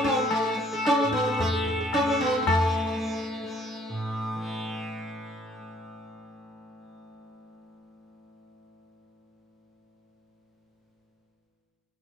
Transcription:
0, 0, Header, 1, 4, 480
1, 0, Start_track
1, 0, Tempo, 537153
1, 275, Time_signature, 4, 2, 24, 8
1, 3630, Tempo, 523104
1, 10926, End_track
2, 0, Start_track
2, 0, Title_t, "Sitar"
2, 0, Program_c, 0, 104
2, 0, Note_on_c, 0, 69, 44
2, 38, Note_on_c, 0, 59, 103
2, 139, Note_off_c, 0, 69, 0
2, 271, Note_off_c, 0, 59, 0
2, 274, Note_on_c, 0, 57, 80
2, 399, Note_on_c, 0, 69, 42
2, 502, Note_off_c, 0, 57, 0
2, 625, Note_off_c, 0, 69, 0
2, 651, Note_on_c, 0, 69, 50
2, 772, Note_on_c, 0, 61, 123
2, 872, Note_off_c, 0, 69, 0
2, 896, Note_on_c, 0, 69, 39
2, 1001, Note_off_c, 0, 61, 0
2, 1005, Note_on_c, 0, 59, 89
2, 1115, Note_off_c, 0, 69, 0
2, 1137, Note_on_c, 0, 69, 43
2, 1254, Note_off_c, 0, 59, 0
2, 1255, Note_on_c, 0, 57, 96
2, 1357, Note_off_c, 0, 69, 0
2, 1368, Note_on_c, 0, 69, 44
2, 1476, Note_off_c, 0, 57, 0
2, 1488, Note_off_c, 0, 69, 0
2, 1498, Note_on_c, 0, 69, 43
2, 1602, Note_off_c, 0, 69, 0
2, 1613, Note_on_c, 0, 69, 46
2, 1731, Note_on_c, 0, 61, 114
2, 1835, Note_off_c, 0, 69, 0
2, 1849, Note_on_c, 0, 69, 43
2, 1970, Note_off_c, 0, 61, 0
2, 1973, Note_on_c, 0, 59, 112
2, 2072, Note_off_c, 0, 69, 0
2, 2156, Note_off_c, 0, 59, 0
2, 2167, Note_on_c, 0, 59, 64
2, 2207, Note_off_c, 0, 59, 0
2, 2211, Note_on_c, 0, 57, 85
2, 5013, Note_off_c, 0, 57, 0
2, 10926, End_track
3, 0, Start_track
3, 0, Title_t, "Tanpura"
3, 0, Program_c, 1, 104
3, 0, Note_on_c, 1, 45, 63
3, 0, Note_on_c, 1, 52, 70
3, 0, Note_on_c, 1, 57, 66
3, 48, Note_off_c, 1, 57, 0
3, 48, Note_on_c, 1, 57, 69
3, 484, Note_off_c, 1, 57, 0
3, 484, Note_on_c, 1, 57, 70
3, 917, Note_off_c, 1, 45, 0
3, 920, Note_on_c, 1, 45, 66
3, 1347, Note_off_c, 1, 52, 0
3, 1350, Note_on_c, 1, 52, 72
3, 1781, Note_off_c, 1, 57, 0
3, 1781, Note_on_c, 1, 57, 63
3, 2205, Note_off_c, 1, 52, 0
3, 2205, Note_on_c, 1, 52, 57
3, 2626, Note_off_c, 1, 57, 0
3, 2626, Note_on_c, 1, 57, 68
3, 3062, Note_off_c, 1, 57, 0
3, 3062, Note_on_c, 1, 57, 65
3, 3474, Note_off_c, 1, 45, 0
3, 3478, Note_on_c, 1, 45, 70
3, 3900, Note_off_c, 1, 52, 0
3, 3900, Note_on_c, 1, 52, 72
3, 8646, Note_off_c, 1, 57, 0
3, 10034, Note_off_c, 1, 45, 0
3, 10461, Note_off_c, 1, 52, 0
3, 10926, End_track
4, 0, Start_track
4, 0, Title_t, "Tabla"
4, 40, Note_on_c, 9, 37, 76
4, 129, Note_off_c, 9, 37, 0
4, 160, Note_on_c, 9, 62, 73
4, 249, Note_off_c, 9, 62, 0
4, 273, Note_on_c, 9, 60, 85
4, 362, Note_off_c, 9, 60, 0
4, 516, Note_on_c, 9, 62, 70
4, 605, Note_off_c, 9, 62, 0
4, 763, Note_on_c, 9, 60, 85
4, 853, Note_off_c, 9, 60, 0
4, 1000, Note_on_c, 9, 37, 67
4, 1089, Note_off_c, 9, 37, 0
4, 1120, Note_on_c, 9, 62, 79
4, 1209, Note_off_c, 9, 62, 0
4, 1244, Note_on_c, 9, 60, 90
4, 1244, Note_on_c, 9, 64, 84
4, 1333, Note_off_c, 9, 60, 0
4, 1333, Note_off_c, 9, 64, 0
4, 1482, Note_on_c, 9, 64, 64
4, 1572, Note_off_c, 9, 64, 0
4, 1724, Note_on_c, 9, 60, 86
4, 1724, Note_on_c, 9, 64, 78
4, 1813, Note_off_c, 9, 60, 0
4, 1813, Note_off_c, 9, 64, 0
4, 1972, Note_on_c, 9, 62, 79
4, 2061, Note_off_c, 9, 62, 0
4, 2208, Note_on_c, 9, 60, 127
4, 2208, Note_on_c, 9, 64, 118
4, 2297, Note_off_c, 9, 60, 0
4, 2297, Note_off_c, 9, 64, 0
4, 10926, End_track
0, 0, End_of_file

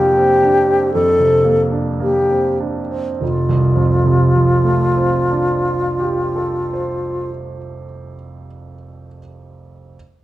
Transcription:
0, 0, Header, 1, 3, 480
1, 0, Start_track
1, 0, Key_signature, -1, "major"
1, 0, Tempo, 1010101
1, 440, Tempo, 1079137
1, 920, Tempo, 1200000
1, 1400, Time_signature, 4, 2, 24, 8
1, 1400, Tempo, 1132075
1, 4380, End_track
2, 0, Start_track
2, 0, Title_t, "Alto flute"
2, 0, Program_c, 0, 73
2, 0, Note_on_c, 0, 67, 65
2, 441, Note_off_c, 0, 67, 0
2, 445, Note_on_c, 0, 69, 64
2, 752, Note_off_c, 0, 69, 0
2, 928, Note_on_c, 0, 67, 45
2, 1148, Note_off_c, 0, 67, 0
2, 1401, Note_on_c, 0, 65, 41
2, 3137, Note_off_c, 0, 65, 0
2, 4380, End_track
3, 0, Start_track
3, 0, Title_t, "Grand piano"
3, 0, Program_c, 1, 0
3, 0, Control_c, 1, 64, 127
3, 0, Note_on_c, 1, 41, 47
3, 0, Note_on_c, 1, 48, 32
3, 0, Note_on_c, 1, 58, 36
3, 0, Note_on_c, 1, 62, 37
3, 83, Note_on_c, 1, 60, 34
3, 150, Note_off_c, 1, 58, 0
3, 205, Note_off_c, 1, 62, 0
3, 205, Note_on_c, 1, 62, 36
3, 272, Note_off_c, 1, 60, 0
3, 321, Note_on_c, 1, 60, 33
3, 394, Note_off_c, 1, 62, 0
3, 422, Note_off_c, 1, 41, 0
3, 449, Note_on_c, 1, 41, 38
3, 511, Note_off_c, 1, 60, 0
3, 561, Note_off_c, 1, 48, 0
3, 561, Note_on_c, 1, 48, 31
3, 671, Note_on_c, 1, 58, 30
3, 749, Note_off_c, 1, 48, 0
3, 792, Note_on_c, 1, 62, 31
3, 869, Note_off_c, 1, 58, 0
3, 918, Note_on_c, 1, 58, 33
3, 989, Note_off_c, 1, 62, 0
3, 1041, Note_on_c, 1, 60, 29
3, 1109, Note_off_c, 1, 58, 0
3, 1158, Note_on_c, 1, 62, 28
3, 1236, Note_off_c, 1, 60, 0
3, 1284, Note_on_c, 1, 60, 28
3, 1353, Note_off_c, 1, 62, 0
3, 1388, Note_off_c, 1, 41, 0
3, 1400, Note_off_c, 1, 60, 0
3, 1401, Note_on_c, 1, 29, 35
3, 1411, Control_c, 1, 64, 0
3, 1514, Control_c, 1, 64, 127
3, 1520, Note_on_c, 1, 36, 33
3, 1632, Note_on_c, 1, 41, 30
3, 1760, Note_on_c, 1, 48, 31
3, 1887, Note_on_c, 1, 53, 31
3, 2010, Note_on_c, 1, 57, 28
3, 2148, Note_on_c, 1, 60, 28
3, 2292, Note_on_c, 1, 62, 27
3, 2437, Note_on_c, 1, 65, 27
3, 2583, Note_on_c, 1, 67, 28
3, 2736, Note_on_c, 1, 69, 25
3, 2896, Note_on_c, 1, 72, 24
3, 3137, Note_off_c, 1, 29, 0
3, 3256, Note_off_c, 1, 36, 0
3, 3368, Note_off_c, 1, 41, 0
3, 3496, Note_off_c, 1, 48, 0
3, 3623, Note_off_c, 1, 53, 0
3, 3745, Note_off_c, 1, 57, 0
3, 3883, Note_off_c, 1, 60, 0
3, 3937, Note_off_c, 1, 69, 0
3, 3937, Note_off_c, 1, 72, 0
3, 3938, Note_off_c, 1, 67, 0
3, 3941, Note_off_c, 1, 62, 0
3, 3941, Note_off_c, 1, 65, 0
3, 4263, Control_c, 1, 64, 0
3, 4380, End_track
0, 0, End_of_file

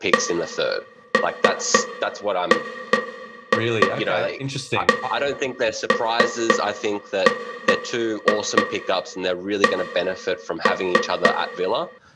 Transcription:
0, 0, Header, 1, 2, 480
1, 0, Start_track
1, 0, Tempo, 594059
1, 1650, Time_signature, 4, 2, 24, 8
1, 9684, End_track
2, 0, Start_track
2, 0, Title_t, "Drums"
2, 109, Note_on_c, 9, 37, 100
2, 189, Note_off_c, 9, 37, 0
2, 927, Note_on_c, 9, 37, 81
2, 1008, Note_off_c, 9, 37, 0
2, 1167, Note_on_c, 9, 37, 89
2, 1248, Note_off_c, 9, 37, 0
2, 1410, Note_on_c, 9, 37, 94
2, 1491, Note_off_c, 9, 37, 0
2, 2029, Note_on_c, 9, 37, 99
2, 2110, Note_off_c, 9, 37, 0
2, 2368, Note_on_c, 9, 37, 87
2, 2449, Note_off_c, 9, 37, 0
2, 2848, Note_on_c, 9, 37, 82
2, 2929, Note_off_c, 9, 37, 0
2, 3088, Note_on_c, 9, 37, 89
2, 3169, Note_off_c, 9, 37, 0
2, 3949, Note_on_c, 9, 37, 102
2, 4030, Note_off_c, 9, 37, 0
2, 4768, Note_on_c, 9, 37, 81
2, 4848, Note_off_c, 9, 37, 0
2, 5009, Note_on_c, 9, 37, 89
2, 5090, Note_off_c, 9, 37, 0
2, 5251, Note_on_c, 9, 37, 87
2, 5332, Note_off_c, 9, 37, 0
2, 5869, Note_on_c, 9, 37, 100
2, 5950, Note_off_c, 9, 37, 0
2, 6210, Note_on_c, 9, 37, 90
2, 6291, Note_off_c, 9, 37, 0
2, 6689, Note_on_c, 9, 37, 80
2, 6769, Note_off_c, 9, 37, 0
2, 6929, Note_on_c, 9, 37, 90
2, 7009, Note_off_c, 9, 37, 0
2, 7789, Note_on_c, 9, 37, 105
2, 7870, Note_off_c, 9, 37, 0
2, 8608, Note_on_c, 9, 37, 81
2, 8689, Note_off_c, 9, 37, 0
2, 8848, Note_on_c, 9, 37, 93
2, 8928, Note_off_c, 9, 37, 0
2, 9090, Note_on_c, 9, 37, 93
2, 9171, Note_off_c, 9, 37, 0
2, 9684, End_track
0, 0, End_of_file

